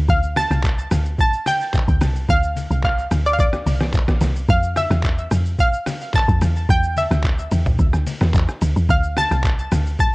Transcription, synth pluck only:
0.10 F5
0.37 A5
1.21 A5
1.47 G5
2.30 F5
2.85 F5
3.26 D5
3.33 F5
3.40 D5
4.50 F5
4.77 E5
5.60 F5
6.16 A5
6.70 G5
6.98 E5
8.90 F5
9.18 A5
10.00 A5

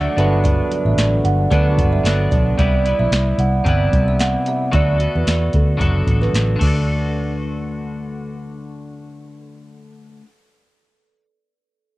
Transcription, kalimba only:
0.18 E5
0.44 D5
0.86 E5
1.25 F#5
1.51 D5
1.93 E5
2.31 D5
2.59 D5
2.99 E5
3.40 F#5
3.66 D5
4.08 E5
4.20 F#5
4.48 E5
4.75 D5
5.16 B4
5.55 A4
5.80 A4
6.22 B4
6.61 A4

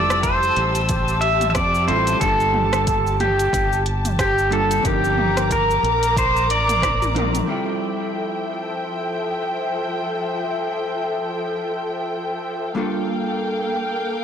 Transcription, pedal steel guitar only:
Already playing: D5
0.23 C5
1.21 E5
1.50 E5
1.55 D5
1.88 C5
2.21 A4
3.21 G4
4.21 G4
4.53 A4
4.86 G4
5.52 A#4
6.18 C5
6.51 D5

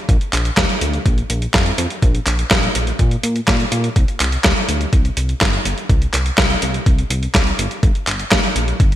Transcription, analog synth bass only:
0.09 A#1
0.33 A#1
0.57 D2
0.81 D2
1.06 A#1
1.30 A#1
1.54 F2
1.78 F2
2.02 A#1
2.27 A#1
2.51 A#1
2.75 A#1
2.99 A#2
3.23 A#2
3.48 A#2
3.72 A#2
3.96 C2
4.20 C2
4.44 D2
4.68 D2
4.93 C2
5.17 C2
5.41 G1
5.65 G1
5.89 C2
6.13 C2
6.38 C2
6.62 C2
6.86 C2
7.10 C2
7.35 C2
7.59 G1
7.83 G1
8.07 G1
8.31 A#1
8.56 A#1
8.80 G1

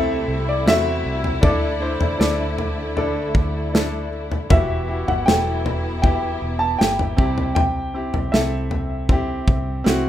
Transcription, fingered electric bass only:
Already playing: C2
0.28 C2
0.66 E2
1.05 C2
1.43 D2
2.00 E2
2.19 D2
3.35 D2
4.50 E1
5.08 G1
5.28 E1
6.42 E1
6.80 G1
7.18 C2
8.14 B1
8.33 C2
9.47 C2
9.86 C2

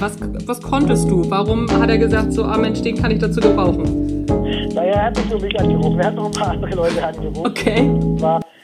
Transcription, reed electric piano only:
Already playing: E3 G#3 B3 D#4 G#4
0.81 E3 A3 B3 C#4 F#4
0.90 G#4
1.69 D#3 A#3 C4 D4 G4
1.75 E3
2.55 F#3 B3 C#4 D#4 A4
3.42 G3 A#3 D4 E4 A4
4.29 F#3 A3 C#4 D#4 G#4
5.58 E3 G#3 B3 D#4
5.63 G#4
7.77 E3 A3 B3 C#4 G#4

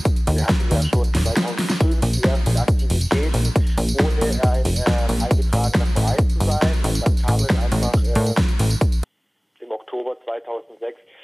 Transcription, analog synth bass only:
0.27 D#2
0.71 D#2
1.15 D#1
2.02 A#1
2.46 A#1
2.90 F1
3.34 A#1
3.78 A#1
4.21 A#1
4.65 F1
5.09 A#1
5.53 A1
5.96 A1
6.40 G1
6.84 A1
7.28 A1
7.72 A1
8.16 A2
8.59 A1

